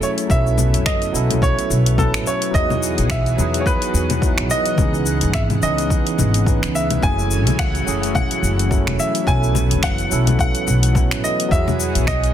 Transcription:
Already playing: tine electric piano F#3 A3 C#4 E4 G#4 A4, analog synth pad F#3 A3 C#4 E4 G#5
0.02 grand piano C#5, shaker
0.18 closed hi-hat, shaker
0.27 upright bass B1, tine electric piano F#3 B3 C#4, analog synth pad A3 B3, grand piano E5, kick, shaker
0.32 tine electric piano E4 A4
0.47 shaker
0.58 low conga, shaker
0.74 upright bass F#1, closed hi-hat, shaker
0.86 grand piano D#5, finger snap, kick, shaker
1.02 closed hi-hat, shaker
1.12 upright bass B1, tine electric piano F#3 B3 C#4 E4 A4, shaker
1.31 closed hi-hat, low conga, shaker
1.42 grand piano C#5, kick, shaker
1.59 closed hi-hat, shaker
1.70 upright bass B1, shaker
1.86 closed hi-hat, shaker
1.97 tine electric piano F#3 B3 C#4 E4 B4, grand piano A4, kick, low conga, shaker
2.14 upright bass A1, finger snap, closed hi-hat, shaker
2.27 grand piano C#5, shaker
2.42 closed hi-hat, shaker
2.51 upright bass E2, analog synth pad E3 F#4 G#4 F#5, tine electric piano F#3 B3 D#4, grand piano D#5, kick, shaker
2.56 tine electric piano E4 G#4
2.70 low conga, shaker
2.83 shaker
2.98 upright bass B1, closed hi-hat, shaker
3.10 grand piano E5, finger snap, kick, shaker
3.26 closed hi-hat, shaker
3.37 upright bass E2, tine electric piano F#3 B3 D#4 E4 G#4, low conga, shaker
3.54 closed hi-hat, shaker
3.60 grand piano C#5
3.66 grand piano B4, kick, shaker
3.82 closed hi-hat, shaker
3.94 upright bass E2, shaker
4.10 closed hi-hat, low conga, shaker
4.21 tine electric piano F#3 B3 D#4 E4 B4, kick, shaker
4.38 upright bass B1, finger snap, closed hi-hat
4.50 grand piano D#5, shaker
4.66 closed hi-hat, shaker
4.75 upright bass C#2, analog synth pad C#3 E3 G#3, tine electric piano E3 B3 C#4, kick, low conga, shaker
4.81 tine electric piano D#4 G#4
4.94 shaker
5.06 shaker
5.21 upright bass G#1, closed hi-hat, shaker
5.33 grand piano E5, finger snap, kick, shaker
5.50 closed hi-hat, low conga, shaker
5.60 upright bass C#2, tine electric piano E3 B3 C#4 D#4 G#4, grand piano D#5, shaker
5.78 closed hi-hat, shaker
5.90 kick, shaker
6.07 closed hi-hat, shaker
6.18 upright bass G#1, low conga, shaker
6.34 closed hi-hat, shaker
6.45 tine electric piano E3 B3 C#4 D#4 B4, kick, shaker
6.63 upright bass C#2, finger snap, closed hi-hat, shaker
6.75 grand piano E5, shaker
6.90 closed hi-hat, low conga, shaker
7.00 upright bass F#1, tine electric piano F#3 A3 C#4, analog synth pad F#3 A3 C#4 G#5, grand piano G#5, kick, shaker
7.05 tine electric piano E4 G#4
7.19 shaker
7.31 shaker
7.47 upright bass C#2, closed hi-hat, low conga, shaker
7.59 grand piano F#5, finger snap, kick, shaker
7.75 closed hi-hat, shaker
7.85 upright bass F#1, tine electric piano F#3 A3 C#4 E4 G#4, shaker
8.03 closed hi-hat, shaker
8.15 grand piano F#5, kick, low conga, shaker
8.31 closed hi-hat, shaker
8.42 upright bass F#1, shaker
8.59 closed hi-hat, shaker
8.69 tine electric piano F#3 A3 C#4 E4 A4, kick, shaker
8.87 upright bass E1, finger snap, closed hi-hat, low conga
9.00 grand piano E5, shaker
9.15 closed hi-hat, shaker
9.24 upright bass B1, tine electric piano F#3 B3 C#4, analog synth pad A3 B3, grand piano G#5, kick, shaker
9.29 tine electric piano E4 A4
9.43 shaker
9.55 low conga, shaker
9.71 upright bass F#1, closed hi-hat, shaker
9.83 grand piano F#5, finger snap, kick, shaker
9.98 closed hi-hat, shaker
10.10 upright bass B1, tine electric piano F#3 B3 C#4 E4 A4, shaker
10.27 closed hi-hat, low conga, shaker
10.39 grand piano F#5, kick, shaker
10.55 closed hi-hat, shaker
10.67 upright bass B1, shaker
10.83 closed hi-hat, shaker
10.93 tine electric piano F#3 B3 C#4 E4 B4, kick, low conga, shaker
11.11 upright bass A1, finger snap, closed hi-hat, shaker
11.24 grand piano D#5, shaker
11.40 closed hi-hat, shaker
11.48 upright bass E2, analog synth pad E3 F#4 G#4 F#5, tine electric piano F#3 B3 F#4, grand piano E5, kick
11.52 tine electric piano E4 G#4, shaker
11.68 low conga, shaker
11.80 shaker
11.95 upright bass B1, closed hi-hat, shaker
12.07 grand piano D#5, finger snap, kick, shaker
12.24 closed hi-hat, shaker

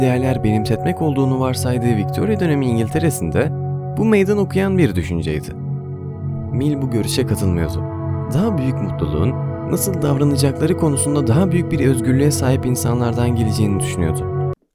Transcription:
Already playing: synth drone F#2 C#3, ambient pad F#4 C#5 F#5
4.04 ambient pad A3
5.20 ambient pad E4
7.59 ambient pad B4
11.91 ambient pad F#4
12.60 ambient pad F#5
12.66 ambient pad C#5

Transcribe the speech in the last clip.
değerler benimsetmek olduğunu varsaydığı Victoria dönemi İngiltere'sinde bu meydan okuyan bir düşünceydi. Mill bu görüşe katılmıyordu. Daha büyük mutluluğun nasıl davranacakları konusunda daha büyük bir özgürlüğe sahip insanlardan geleceğini düşünüyordu.